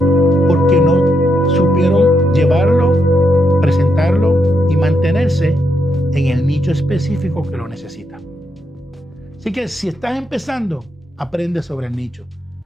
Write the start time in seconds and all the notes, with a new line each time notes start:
Already playing: F#2 C#3 F#3 E4 B4 C#5
7.67 F#2 C#3